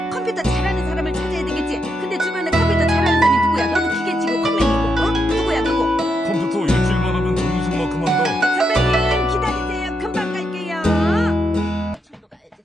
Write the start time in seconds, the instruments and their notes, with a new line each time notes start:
Already playing: steel-string acoustic guitar F#3 B3 D4 F#4, mandolin F#4
0.44 fretless electric bass B1, steel-string acoustic guitar B2 F#3 B3 D4 F#4
1.14 steel-string acoustic guitar F#3 B3 D4 F#4
1.49 steel-string acoustic guitar B3 D4 F#4
1.83 steel-string acoustic guitar F#3 B3 D4 F#4
2.20 mandolin F#5
2.52 steel-string acoustic guitar E2 B2 E3 G#3 B3 E4, fretless electric bass E2, mandolin E5
2.89 mandolin G#5
3.06 mandolin A5
3.21 steel-string acoustic guitar E3 G#3 B3 E4, mandolin B5
3.56 steel-string acoustic guitar E3 G#3 B3 E4, mandolin G#5
3.75 mandolin F#5
3.90 steel-string acoustic guitar E3 G#3 B3 E4
4.27 mandolin E5
4.45 mandolin D5
4.59 fretless electric bass A1, steel-string acoustic guitar A2 E3 B3 C#4 E4, mandolin C#5
4.96 mandolin B4
5.15 mandolin G#4
5.29 steel-string acoustic guitar E3 B3 C#4 E4, mandolin A4
5.64 steel-string acoustic guitar B3 C#4 E4, mandolin B4
5.99 steel-string acoustic guitar E3 B3 C#4 E4, mandolin E5
6.34 steel-string acoustic guitar B3 C#4 E4
6.68 fretless electric bass B1, steel-string acoustic guitar B2 F#3 B3 D4 F#4
7.36 steel-string acoustic guitar F#3 B3 D4 F#4
7.71 steel-string acoustic guitar B3 D4 F#4
8.06 steel-string acoustic guitar F#3 B3 D4 F#4, mandolin F#5
8.25 mandolin G#5
8.40 steel-string acoustic guitar B3 D4 F#4, mandolin F#5
8.60 mandolin E5
8.75 fretless electric bass B1, steel-string acoustic guitar B2 F#3 B3 D4 F#4, mandolin D5
8.93 mandolin E5
9.11 mandolin D5
9.45 steel-string acoustic guitar F#3 B3 D4 F#4
10.14 steel-string acoustic guitar F#3 B3 D4 F#4
10.84 steel-string acoustic guitar E2 B2 E3 G#3 B3 E4, fretless electric bass E2
11.54 steel-string acoustic guitar E3 G#3 B3 E4